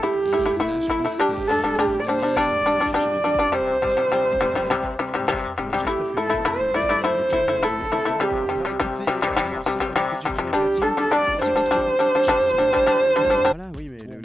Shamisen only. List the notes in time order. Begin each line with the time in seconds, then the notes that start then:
0.03 A3 E4
0.33 A3 E4
0.45 A3 E4
0.60 A3 E4
0.89 A3 E4
1.05 A3 E4
1.20 G3 D4
1.49 G3 D4
1.64 G3 D4
1.79 G3 D4
2.08 G3 D4
2.22 G3 D4
2.37 G3 D4
2.66 G3 D4
2.80 G3 D4
2.94 G3 D4
3.24 G3 D4
3.39 G3 D4
3.52 C3 G3
3.82 C3 G3
3.97 C3 G3
4.12 C3 G3
4.41 C3 G3
4.55 C3 G3
4.70 C3 G3
4.99 C3 G3
5.14 C3 G3
5.28 C3 G3
5.58 C3 G3
5.73 C3 G3
5.87 A3 E4
6.17 A3 E4
6.29 A3 E4
6.45 A3 E4
6.74 A3 E4
6.89 A3 E4
7.04 A3 E4
7.33 A3 E4
7.48 A3 E4
7.63 A3 E4
7.92 A3 E4
8.05 A3 E4
8.20 C3 G3
8.49 C3 G3
8.65 C3 G3
8.80 C3 G3
9.07 C3 G3
9.22 C3 G3
9.36 C3 G3
9.66 C3 G3
9.80 C3 G3
9.96 C3 G3
10.25 C3 G3
10.38 C3 G3
10.53 G3 D4
10.82 G3 D4
10.97 G3 D4
11.11 G3 D4
11.41 G3 D4
11.56 G3 D4
11.71 G3 D4
11.99 G3 D4
12.15 G3 D4
12.28 G3 D4
12.58 G3 D4
12.73 G3 D4
12.87 G3 D4
13.16 G3 D4
13.30 G3 D4
13.45 G3 D4